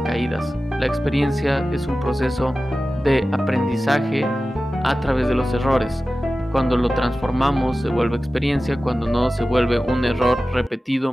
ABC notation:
X:1
M:4/4
L:1/8
Q:1/4=180
K:Dphr
V:1 name="Upright piano"
[G,Gg]2 [Ddd']2 [Ggg'] [Ddd']2 [_A,_A_a]- | [_A,_A_a] [F,Ff]2 [=B,=B=b] [^G,^G^g] [B,Bb]2 [=G,=G=g] | [E,Ee]2 [B,Bb]2 [Eee'] [B,Bb]2 [=E,=E=e]- | [=E,=E=e] [C,Cc]2 [A,Aa] [^F,^F^f] [A,Aa]2 [D,Dd] |
[=B,,=B,=B]2 [=E,=E=e]2 [B,B=b] [E,Ee]2 [E,Ee]- | [=E,=E=e] [C,Cc]2 [G,Gg] [F,Ff] [G,Gg]2 [F,Ff] | [K:Dm] z4 z f d e | f e d c ^A c =B A |]
V:2 name="Upright piano"
z8 | z8 | z8 | z8 |
z8 | z8 | [K:Dm] z3 [F,CE]3 z2 | [A,B,F]4 [^G,^A,E] z3 |]
V:3 name="Fingered electric bass" clef=bass
E,,3 B,,,3 D,,2- | D,,3 ^C,,3 =C,,2- | C,,3 G,,3 A,,2- | A,,3 D,,3 G,,,2- |
G,,,3 =E,,,3 A,,,2- | A,,,3 A,,,3 D,,2- | [K:Dm] D,,3 D,,3 G,,,2- | G,,,3 ^F,,,2 F,,, =F,,,2 |]